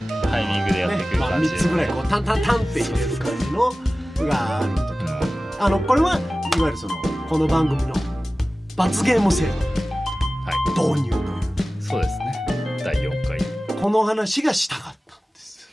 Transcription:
Already playing: A2
0.09 D#5, ride
0.23 G2 A#3 C4 D4 E4 G4 G5, kick, ride
0.54 ride
0.68 F2, snare, ride
0.85 D#5
0.99 C5, snare, ride
1.14 E2 C5, kick, snare, ride
1.44 ride
1.59 D2, snare, ride
1.88 A#3 C4 D4 E4 G4, ride
2.05 C2, kick, closed hi-hat
2.35 A#4, kick, closed hi-hat
2.49 A#1, snare, closed hi-hat
2.79 A#3 C4 D4 E4 G4, closed hi-hat
2.95 C2 G4, kick, closed hi-hat
3.12 D#4
3.25 A#3 C4 D4 E4 A#4, muted upright bass stroke, closed hi-hat
3.40 D2 C4, snare, closed hi-hat
3.71 snare, closed hi-hat
3.86 E2, kick, closed hi-hat
4.16 D#5, kick, closed hi-hat
4.31 G2 C5, snare, closed hi-hat
4.48 D#5
4.60 A#3 C4 D4 E4 G4 C5, closed hi-hat
4.77 A#2 D#5, kick, closed hi-hat
4.93 C5
5.07 D#5, closed hi-hat
5.21 A2 A#3 C4 D4 E4 A#4 C5, snare, closed hi-hat
5.52 muted upright bass stroke, closed hi-hat
5.65 G2 A3 B3 C#4 D#4 F#4 G4, kick, closed hi-hat
5.84 A#4
5.96 A#3 C4 D4 E4 G4, kick, closed hi-hat
6.01 C5
6.12 F2, snare, closed hi-hat
6.30 G5
6.43 A#5, closed hi-hat
6.58 E2 C6, kick, closed hi-hat
6.89 C6, closed hi-hat
7.03 D2 A#3 C4 D4 E4 G4, snare, closed hi-hat
7.34 closed hi-hat
7.48 C2 A#3 C4 D4 E4 G4, kick, closed hi-hat
7.79 kick, closed hi-hat
7.94 A#1, snare, closed hi-hat
8.25 closed hi-hat
8.39 A1, kick, closed hi-hat
8.70 closed hi-hat
8.84 G1 A#3 C4 D4 E4 G4, snare
9.02 snare
9.17 snare
9.29 F1 A3 C4 D#4 F4 G4, kick, closed hi-hat, crash
9.46 C5
9.61 C5, kick, closed hi-hat
9.75 A1, snare, closed hi-hat
9.91 G5
10.06 C6, closed hi-hat
10.21 C2 C6, kick, closed hi-hat
10.51 C6, closed hi-hat
10.65 G2 A3 C4 D#4 F4 A4, snare, closed hi-hat
10.97 closed hi-hat
11.11 F#2 A3 C4 D#4 F#4 G#4, kick, closed hi-hat
11.42 kick, closed hi-hat
11.57 G#2, snare, closed hi-hat
11.88 F#5, closed hi-hat
12.03 A2, kick, closed hi-hat
12.20 G5
12.33 F#5, closed hi-hat
12.46 B2 A3 C4 D#4 F#4 G#4 D5, snare, closed hi-hat
12.66 C5
12.78 D5, closed hi-hat
12.94 C3 C5, kick, closed hi-hat
13.11 C5
13.24 kick, closed hi-hat
13.38 A2, snare, closed hi-hat
13.68 A#3 C4 D4 E4 G4, closed hi-hat

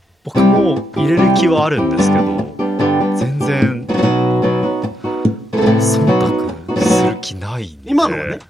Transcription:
0.35 C3 G3 C4 E4 G4
0.55 C4 E4 G4
0.76 muted nylon-string guitar stroke
0.96 C4 E4 G4
1.17 C3 G3 C4 E4 G4
1.37 C4 E4 G4
1.57 muted nylon-string guitar stroke
1.77 C4 E4 G4
1.97 G2 D3 G3 B3 D4 G4
2.18 G3 B3 D4 G4
2.38 muted nylon-string guitar stroke
2.59 G3 B3 D4 G4
2.79 G2 D3 G3 B3 D4 G4
3.00 G3 B3 D4 G4
3.21 muted nylon-string guitar stroke
3.40 G3 B3 D4 G4
3.62 muted nylon-string guitar stroke
3.89 F#3 B3 D#4 F#4
3.93 F#3 B3 D#4 F#4
3.97 F#3 B3 D#4 F#4
4.02 B2 F#3 B3 D#4 F#4
4.42 B2 F#3 B3 D#4 F#4
4.63 B3 D#4 F#4
4.83 muted nylon-string guitar stroke
5.04 B3 D#4 F#4
5.25 muted nylon-string guitar stroke
5.53 C3 E3 A3 E4 A4
5.57 C3 E3 A3 E4 A4
5.61 C3 E3 A3 E4 A4
5.66 A2 C3 E3 A3 E4 A4
6.07 B2 F#3 B3 D#4 F#4
6.27 B3 D#4 F#4
6.48 muted nylon-string guitar stroke
6.68 B3 D#4 F#4
6.76 F#3 B3 D#4 F#4
6.80 F#3 B3 D#4 F#4
6.85 F#3 B3 D#4 F#4
6.89 B2 F#3 B3 D#4 F#4

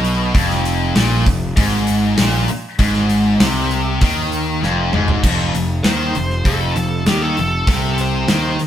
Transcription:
Already playing: B1 B2
0.04 open hi-hat
0.34 F1 F2, kick, open hi-hat
0.50 snare
0.65 open hi-hat
0.95 A#1 A#2, snare, open hi-hat
1.26 F1 F2, kick, open hi-hat
1.57 G#1 G#2, kick, open hi-hat
1.87 open hi-hat
2.18 A#1 A#2, snare, open hi-hat
2.48 muted picked electric bass stroke, muted distorted electric guitar stroke, muted overdriven electric guitar stroke, open hi-hat
2.79 G#1 G#2, kick, open hi-hat
2.94 snare
3.09 open hi-hat
3.40 C2 C3, snare, open hi-hat
3.71 open hi-hat
4.01 D#2 D#3, kick, open hi-hat
4.32 open hi-hat
4.63 F1 F2, snare
4.93 G#1 G#2, mid tom
5.08 floor tom
5.24 F1 F2, kick, crash
5.54 F1 F2, open hi-hat
5.84 D#2 D#3 C5, snare, open hi-hat
6.15 F1 F2, open hi-hat
6.30 snare
6.45 F1 F2 A4, kick, open hi-hat
6.76 F1 F2, open hi-hat
7.06 D#2 D#3 G4, snare, open hi-hat
7.22 A4
7.37 F1 F2, open hi-hat
7.67 C2 C3 A4, kick, open hi-hat
7.98 C5, open hi-hat
8.28 D#2 D#3, snare, open hi-hat
8.59 snare, open hi-hat

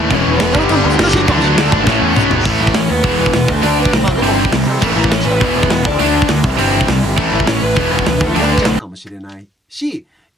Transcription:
Already playing: E3 A3 C#4 E4
0.00 A2
0.09 E1 E2 B2 E3 G#3 B3 C#4 E4 C#5, kick, crash
0.13 E3
0.26 E1
0.34 B3 B4
0.40 E1, snare, crash
0.53 G1 G2 D3 G3 B3 G4, kick
0.57 D4
0.69 G1, crash
0.85 D2
0.93 G3 G4
0.98 G1 G2 D3, snare, crash
1.02 G3
1.13 G1 F#3 F#4, kick
1.27 D2 D3 F#3 A3 D4, kick, crash
1.31 E3 D4
1.36 E4
1.42 D2 F#3 F#4
1.57 D2 D4 D5, snare, crash
1.71 G#1 A3 D4, kick
1.75 D3
1.85 A1 A2 E3 A3 C#4 E4 C#5, kick, snare
1.89 A3
2.02 E2
2.15 B1 B2 D#3 F#3 B3 D#4, mid tom
2.19 B3
2.31 G#1, floor tom
2.44 A1 A2 E3 A3 C#4 E4, kick, open hi-hat
2.60 A1 E3 E4
2.67 kick
2.74 A1 A2 E3 C#4 C#5, snare, open hi-hat
2.89 D#2 B3 B4
3.02 E1 E2 B2 E3 G#3 B3 E4, kick
3.19 E1 B3 B4
3.26 kick
3.33 E1 E2 B2 B3 B4, snare, open hi-hat
3.46 D2 D3 A3 D4 F#4 A4, kick
3.50 A3
3.62 D2 D3 A3 D4 D5, open hi-hat
3.79 B3 B4
3.85 kick
3.92 B1 D3 A3 C4 C5, snare, open hi-hat
4.06 C2 C3 E3 G3 C4 E4, kick
4.21 G1 C3 G3 C4, open hi-hat
4.45 kick
4.51 C2 C3 G3, snare, open hi-hat
4.66 C3 E3 G3 C4 E4
4.80 A1 A2 E3 A3 C#4 E4, kick, crash
4.96 A1 E3 E4
5.04 kick
5.10 A1 A2 E3 C#4 C#5, snare, open hi-hat
5.25 A1 B3 B4
5.40 E1 E2 B2 E3 G#3 B3 E4, kick
5.54 E1 B3 B4
5.63 kick
5.70 E1 E2 B2 B3 B4, snare, open hi-hat
5.83 D2 D3 A3 D4 F#4 D5, kick
5.99 D2 D3 A3 D4, open hi-hat
6.22 kick
6.29 D2 D3 A3, snare, open hi-hat
6.42 C2 C3 E3 G3 C4 E4, kick
6.58 G1 C3 G3 C4, open hi-hat
6.81 kick
6.88 C2 C3 G3, snare, open hi-hat
7.02 G1 C3 E3 G3 C4 E4
7.16 A1 A2 E3 A3 C#4 E4, kick, crash
7.32 A1 E3 E4
7.40 kick
7.46 A1 A2 E3 C#4 C#5, snare, open hi-hat
7.62 A1 B3 B4
7.75 E1 E2 B2 E3 G#3 B3 E4, kick
7.92 E1 B3 B4
7.99 kick
8.06 C#2 E2 B2 B3 B4, snare, open hi-hat
8.19 D2 D3 A3 D4 F#4, kick
8.25 A3 A4
8.35 D2 D3 A3 D4, open hi-hat
8.40 D4 D5
8.51 B3 B4
8.58 kick
8.65 B1 D3 A3 C4 C5, snare, open hi-hat

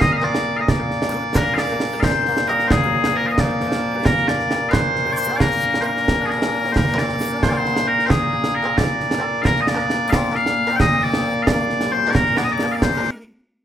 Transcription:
Already playing: A#2 A#3
0.01 D#5, concert bass drum, snare
0.12 F5
0.17 D#5
0.23 D5
0.35 snare
0.57 F5
0.61 D#5
0.68 D5, concert bass drum, snare
0.91 snare
1.02 snare
1.35 A#4, concert bass drum, snare
1.54 F5, snare
1.58 D5
1.69 snare
1.80 snare
2.00 C5 F5, concert bass drum, snare
2.26 snare
2.37 snare
2.48 A#4
2.59 snare
2.68 G#4 C5, concert bass drum, snare
3.04 snare
3.16 A#4
3.27 F5
3.31 D#5
3.38 D5, concert bass drum, snare
3.60 snare
3.72 snare
4.05 A#4, concert bass drum, snare
4.17 snare
4.28 D5, snare
4.40 snare
4.51 snare
4.69 C5 F5
4.73 concert bass drum, snare
4.96 snare
5.13 D5
5.17 C5
5.29 snare
5.36 D5
5.40 A#4, concert bass drum, snare
5.63 snare
5.74 snare
5.81 C5
5.85 A#4
5.97 snare
6.08 concert bass drum, snare
6.25 G#4
6.30 A#4, snare
6.42 snare
6.65 snare
6.72 C5, concert bass drum, snare
6.76 A#4
6.87 snare
6.98 D5, snare
7.09 snare
7.21 snare
7.43 C5, concert bass drum, snare
7.49 D5
7.57 C5
7.65 snare
7.76 snare
7.87 A#4
7.99 snare
8.06 G#4 C5
8.10 concert bass drum, snare
8.44 snare
8.55 A#4
8.78 D5, concert bass drum, snare
9.00 snare
9.11 snare
9.42 A#4 F5, concert bass drum, snare
9.56 snare
9.61 D#5
9.67 D5, snare
9.79 snare
9.90 snare
10.10 D5 F5, concert bass drum, snare
10.35 F5, snare
10.46 snare
10.69 snare
10.76 G5, concert bass drum, snare
10.80 D#5
11.03 D5
11.14 snare
11.43 F5
11.47 D5, concert bass drum, snare
11.70 snare
11.81 snare
11.92 C5
12.11 D5
12.15 A#4, concert bass drum, snare
12.26 snare
12.37 D5, snare
12.44 D#5
12.48 D5, snare
12.59 snare
12.72 D5 F5
12.82 C5, concert bass drum, snare
13.05 snare

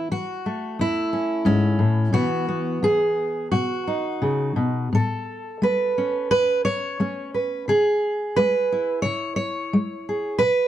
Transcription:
Already playing: E3 E4
0.11 E3 F#4
0.46 A3
0.79 E2 E4
1.13 C#4
1.45 G#2 C#4
1.79 A2
2.13 B2 E3 B3 F#4
2.48 B3
2.83 E3 G#4
3.52 B2 F#4
3.87 D#4
4.22 C#3
4.56 B2
4.93 A2 A4
5.62 A3 B4
5.98 C#4
6.31 E2 B4
6.65 C#5
7.00 A3 C#4
7.34 B4
7.68 C#3 G#4
8.36 G#3 B4
8.72 E4
9.02 C#3 C#5
9.36 C#5
9.73 G#3
10.09 G#4
10.38 B2 B4

